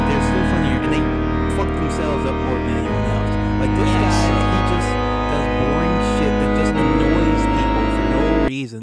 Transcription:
pipe organ
Already playing: D#1 D#2 G#3 B3 D#4
0.81 D#1 D#2 G3 A#3 D#4
2.84 G#1 G#2 G#3 B3 D#4
3.81 C#5
4.81 B4
6.74 G#1 G#2 A#3 C#4 E4 A#4
7.96 F#4
8.20 G#4

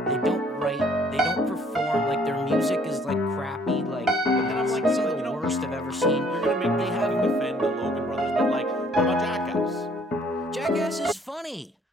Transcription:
honky-tonk piano
Already playing: B1
0.06 F#4
0.22 A3 B3 C#4 D#4 A4
0.61 C#5
0.79 F#1 D#5
1.19 F#5
1.36 A3 B3 C#4 D#4
1.75 F5
1.93 A#1
2.50 G#3 A#3 C4 C#4 D#4 D#5
3.08 G2
3.66 F3 G3 B3 D#4
4.07 F#5
4.25 C2 C3
4.83 A#3 C4 D#4 D#5
5.43 F2
6.02 F3 A3 C#4 D#4 B4
6.43 F4 G#4 C#5
6.64 A#1 A#2
7.01 D#5
7.19 G#3 A#3 C4 C#4 D#5
7.23 D#4
7.60 F4 G#4 C#5
7.82 F1
8.18 F5
8.36 G#3 A#3 C#4 G#4 C5 D#5
8.40 C4 D#4
8.94 F2 F3 B4 D#5 G#5
9.54 F3 G#3 D#4
10.11 E2
10.65 F#3 G#3 D4 E5
10.69 E4
11.05 G#4 C#5 F5

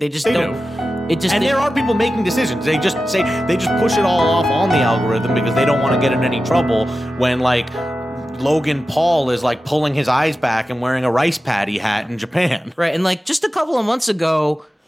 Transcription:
grand piano
0.24 E1 E2 E5
0.79 G#3 B3 E4 F#5
1.29 G#3 B3 E4 G#5
1.76 E1 E2 A5
2.01 G#5
2.29 A3 B3 D#4
2.74 A3 B3 D#4 F#5
2.96 D#5
3.19 E1 E2 E5
3.67 G#3 B3 E4 F#5
3.92 G#5
4.19 G#1 G#2 G#3 B3 E4 B5
4.44 G#5
4.70 B0 B1 F#5
5.29 G#3 B3 E4
5.56 E5
5.87 B0 B1 A3 C#4 F#4 D#5
6.50 E2 B2 E5
7.74 G#4 B4 E5

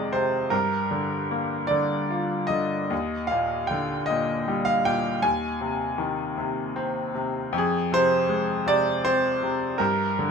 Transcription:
grand piano
Already playing: F2 C3 D#3 G#3 D5 D#5 F5
0.13 C3 C5
0.50 G2 A#4
0.91 D3
1.31 A#3
1.67 D3 D5
2.11 F4
2.47 D3 D#5
2.90 D#2
3.27 F5
3.31 A#2
3.67 D3 G5
4.06 D#5
4.10 A#2
4.48 G3
4.65 F5
4.85 A#2 G5
5.22 D#2 G#5
5.61 C3
5.98 D#3
6.38 C3
6.76 C4
7.15 C3
7.53 F2
7.58 G#4
7.92 C3 C5
8.29 G#3
8.66 C3 D5
9.05 C4 C5
9.43 C3
9.78 G2 A#4
10.19 D3

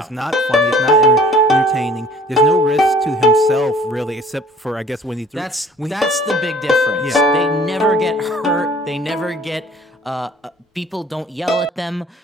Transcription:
pipa
0.33 C5
0.54 D5
0.72 C5
0.88 A4
1.03 A4
1.17 G4
1.33 A4
1.50 G4
2.36 A4
2.79 G4
3.23 A4
6.02 D5
6.30 C5
6.69 C5
7.15 D3 D5
7.80 A3
8.45 D4
9.09 E4
11.48 E5

